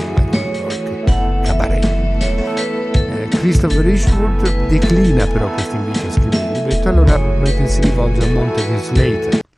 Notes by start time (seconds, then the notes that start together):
Already playing: E3 A3 E4 F#4 G#4
0.18 kick
0.33 C#5, snare, closed hi-hat
0.54 closed hi-hat
0.70 closed hi-hat
1.03 A3 B3
1.07 F#1 B3 E4 A4 F#5, kick, closed hi-hat
1.12 A4
1.46 E5, closed hi-hat
1.68 F#1
1.82 snare, closed hi-hat
2.21 E1 C#5, snare, closed hi-hat
2.38 A3 B3
2.44 E4 A4
2.57 B4, closed hi-hat
2.94 A4, kick, closed hi-hat
3.32 snare, closed hi-hat
3.55 kick
3.70 F#1 A4, closed hi-hat
4.03 A3 B3
4.07 F#1 E4 G#5, kick, closed hi-hat
4.12 A4
4.45 B4, closed hi-hat
4.68 F#1
4.82 A4, snare, closed hi-hat
5.04 closed hi-hat
5.20 E1, closed hi-hat
5.37 A3 B3
5.44 E4 A4
5.58 closed hi-hat
5.94 snare, closed hi-hat
6.17 kick
6.32 E5, snare, closed hi-hat
6.55 closed hi-hat
6.71 E1, closed hi-hat
6.93 C#2
7.03 A3 E4
7.07 F#1 E3 F#4 C#5 G#5, kick, closed hi-hat
7.12 G#4
7.46 B4, closed hi-hat
7.68 F#1
7.83 snare, closed hi-hat
8.21 E1 A4, snare, closed hi-hat
8.38 A3 E4
8.44 F#4 A4
8.58 B4, closed hi-hat
8.95 A4, kick, closed hi-hat
9.32 snare, closed hi-hat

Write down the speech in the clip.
e Michael York, Cabaret. Eh, Christopher Ishwood declina però questo invito a scrivere il libretto, allora Britten si rivolge a Montague Slater,